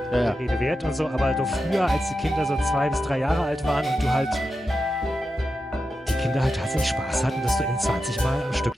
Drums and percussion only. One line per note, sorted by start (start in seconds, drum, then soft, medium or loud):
0.14 bombo rim medium
0.14 bombo low medium
0.48 bombo low medium
0.83 bombo low medium
1.18 bombo low medium
1.53 bombo rim medium
1.53 bombo low medium
1.88 bombo low medium
2.23 bombo low medium
2.58 bombo low medium
2.93 bombo rim medium
2.93 bombo low medium
3.28 bombo low medium
3.62 bombo low medium
3.98 bombo low medium
4.32 bombo rim medium
4.32 bombo low medium
4.67 bombo low medium
5.02 bombo low medium
5.38 bombo low medium
5.73 bombo rim medium
5.73 bombo low medium
6.08 bombo low medium
6.08 shaker medium
6.43 bombo low medium
6.77 bombo low medium
6.77 shaker medium
7.13 bombo rim medium
7.13 bombo low medium
7.48 bombo low medium
7.48 shaker medium
7.84 bombo low medium
8.18 bombo low medium
8.18 shaker medium
8.54 bombo rim medium
8.54 bombo low medium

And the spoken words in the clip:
der ja. Rede wert und so, aber doch früher, als die Kinder so zwei bis drei Jahre alt waren und du halt die Kinder halt tatsächlich Spaß hatten, dass du in 20 Mal am Stück